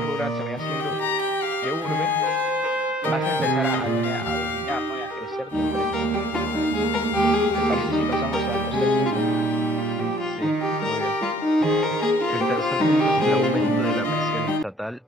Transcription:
Already playing: A#2 A#4 D#5
0.19 A#2 D5
0.40 A#4
0.59 D#3 G4 D#5
0.80 G5
1.01 G4 A#5
1.22 G5
1.42 G4 F5
1.63 D#5
1.84 D#3 G#4 G#5
2.25 A#4 C5
2.64 A#4
3.04 D#3 G4 A#4 D#5
3.23 G5
3.43 C3 G#4 G#5
3.63 F5
3.74 D#5
3.82 A#2 F4 G#4 D5
4.04 F5
4.25 D#2 G4 F5
4.68 D#4 D#5
4.89 G4
5.10 A#4
5.31 G4
5.52 D#2 G3 D#4 G5
5.63 A#3
5.72 G3 G4
5.83 A#3
5.93 D#2 G3 A#4 F5
6.04 A#3
6.14 G3 G4
6.25 A#3
6.34 D#2 G3 F4
6.44 A#3
6.54 G3 D#4
6.64 A#3
6.74 D#2 G#3 G#4
6.84 A#3
6.93 G#3 A#4
7.03 A#3
7.13 D#2 G#3 G4
7.24 A#3
7.33 G#3 G#4
7.43 A#3
7.52 D#2 G#3 G4
7.62 A#3
7.72 G#3 F4
7.81 A#3
7.91 D#2 G3 D#4 D#5
8.12 G4
8.32 G3 A#4 G5
8.53 G4
8.73 C3 G#3 G#4 G#5
9.06 F4
9.15 A#2 G3 D#4 G5
9.78 F4
9.98 A#2 F3 G4
10.20 F4
10.40 D#3 D#4 A#4
10.61 G4
10.81 G3 A#4
11.02 G4
11.21 G3 F4
11.42 D#4
11.61 D#3 G#4 C5
11.83 A#4
12.01 A#3 G#4 A#4
12.21 F4
12.40 A#3 G4 C5
12.60 F4
12.80 D#3 G3 D#4 A#4
13.00 G4
13.21 C3 G#3 G#4 C5
13.43 F4
13.54 D#4
13.62 A#2 G#3 D4 D5
13.84 F4
14.05 D#3 F4 D#5
14.48 G3 D#4 G5

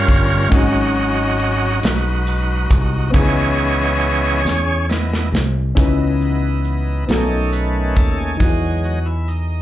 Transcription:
Already playing: G3 A#3 C#4 D#4 F4 G4 A#4 C#5 F5
0.08 G1, kick, ride, tambourine
0.49 G#1 G#2 G#3 C#4 D#4, kick, ride
0.53 F#3 C#4 D#4 F#4 G#4 D#5, tambourine
0.96 ride
1.39 ride
1.83 B1 D#4 F#4 B4, snare, ride, tambourine
2.27 ride, tambourine
2.70 C2, kick, ride, tambourine
3.10 C#2 C#3 E3 B3 C#4 D#4, kick, ride
3.14 B3 C#4 E4 G#4 C#5 D#5, tambourine
3.58 ride
4.01 ride
4.45 E2, snare, tambourine
4.89 E3 B3 D#5, snare, tambourine
5.13 snare
5.32 C2, snare, tambourine
5.75 C#2 C#3 E3 B3 C#4 D#4 E4 B4 D#5, kick, closed hi-hat, tambourine
6.21 closed hi-hat
6.65 closed hi-hat
7.07 B1 B2 D#3 A3 B3 C#4 D#4 F#4 A4, snare, closed hi-hat, tambourine
7.11 D#4
7.52 B4, closed hi-hat, tambourine
7.96 D#2 A4, kick, closed hi-hat, tambourine
8.11 A4
8.18 G#4
8.37 E2 E3 F#3 G#3 D#4 E4, kick, closed hi-hat, tambourine
8.42 F#4 G#4 D#5
8.84 F#4, closed hi-hat
9.06 E4
9.28 D#4, closed hi-hat

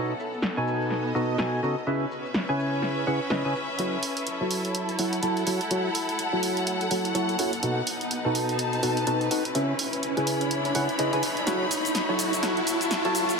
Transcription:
Already playing: B2 B3 D#4 F#4 A4 D#5 F#5
0.20 cabasa
0.34 cabasa
0.42 snare, cabasa
0.57 B2 B3 D#4 F#4 A4 G#5
0.68 cabasa
0.82 D#5, cabasa
0.90 snare, cabasa
1.15 B2 B3 D#4 F#4 A4 D#5, cabasa
1.30 cabasa
1.38 B2 B3 D#4 F#4 A4 G#5, snare, cabasa
1.63 C#3 B3 D#4 F#4 A4 D#5, cabasa
1.78 cabasa
1.87 C#3 C#4 E4 G#4 B4 E5, cabasa
1.98 B4
2.12 E5, cabasa
2.26 cabasa
2.34 snare, cabasa
2.49 C#3 C#4 E4 G#4 B4 G#5
2.60 cabasa
2.74 cabasa
2.82 snare, cabasa
3.07 C#3 C#4 E4 G#4 B4 F#5, cabasa
3.22 cabasa
3.30 C#3 C#4 E4 G#4 B4 D#5, snare, cabasa
3.45 C#3 C#4 E4 G#4 B4 G#5
3.55 cabasa
3.70 cabasa
3.79 F#1 F#3 E4 F#4 A4 C#5 F#5, closed hi-hat, riser
3.90 A4
4.03 open hi-hat
4.17 closed hi-hat
4.27 closed hi-hat
4.41 F#1 F#3 E4 F#4 A4 C#5 A5
4.51 open hi-hat
4.65 closed hi-hat
4.75 closed hi-hat
4.89 closed hi-hat
4.99 F#1 F#3 E4 F#4 A4 C#5 F#5, open hi-hat
5.13 closed hi-hat
5.23 F#1 F#3 E4 F#4 A4 C#5 A5, closed hi-hat
5.37 closed hi-hat
5.47 F#1 F#3 E4 F#4 A4 C#5 F#5, open hi-hat
5.61 closed hi-hat
5.71 F#1 F#3 E4 F#4 A4 C#5 F#5, closed hi-hat
5.95 open hi-hat
6.09 closed hi-hat
6.19 closed hi-hat
6.33 F#1 F#3 E4 F#4 A4 C#5 A5
6.43 open hi-hat
6.57 closed hi-hat
6.67 closed hi-hat
6.81 closed hi-hat
6.91 F#1 F#3 E4 F#4 A4 C#5 F#5, open hi-hat
7.05 closed hi-hat
7.15 F#1 F#3 E4 F#4 A4 C#5 A5, closed hi-hat
7.29 closed hi-hat
7.39 F#2 E4 F#4 A4 C#5 F#5, open hi-hat
7.53 closed hi-hat
7.63 B1 B2 D#4 F#4 A4 B4 F#5, closed hi-hat
7.77 B4
7.87 open hi-hat
8.01 closed hi-hat
8.11 closed hi-hat
8.25 B1 B2 D#4 F#4 A4 B4 A5
8.35 open hi-hat
8.49 A5, closed hi-hat
8.59 closed hi-hat
8.73 closed hi-hat
8.83 B1 B2 D#4 F#4 A4 B4 F#5, open hi-hat
8.97 closed hi-hat
9.07 B1 B2 D#4 F#4 A4 B4 A5, closed hi-hat
9.21 closed hi-hat
9.31 B1 D#4 F#4 A4 B4 F#5, open hi-hat
9.45 closed hi-hat
9.55 C#2 C#3 C#4 E4 G#4 B4 E5, closed hi-hat
9.79 open hi-hat
9.93 closed hi-hat
10.03 closed hi-hat
10.17 C#2 C#3 C#4 E4 G#4 B4 G#5, closed hi-hat
10.22 C#5
10.27 B5, open hi-hat
10.41 closed hi-hat
10.51 closed hi-hat
10.65 closed hi-hat
10.75 C#2 C#3 C#4 E4 G#4 B4 F#5, open hi-hat
10.89 closed hi-hat
10.99 C#2 C#3 C#4 E4 G#4 B4 D#5, closed hi-hat
11.13 C#2 C#3 C#4 E4 G#4 B4 G#5, closed hi-hat
11.23 open hi-hat
11.37 closed hi-hat
11.47 F#1 F#3 E4 F#4 A4 C#5 F#5, snare, closed hi-hat, cabasa
11.71 open hi-hat, cabasa
11.85 A5, closed hi-hat, cabasa
11.93 E5, snare, closed hi-hat, cabasa
12.09 F#1 F#3 E4 F#4 A4 C#5 A5
12.19 open hi-hat, cabasa
12.33 closed hi-hat, cabasa
12.43 F#1 F#3 E4 F#4 A4 C#5 F#5, snare, closed hi-hat, cabasa
12.57 closed hi-hat
12.67 open hi-hat, cabasa
12.81 closed hi-hat, cabasa
12.91 snare, closed hi-hat, cabasa
13.05 F#1 F#3 E4 F#4 A4 C#5 A5, closed hi-hat
13.15 open hi-hat, cabasa
13.29 closed hi-hat, cabasa

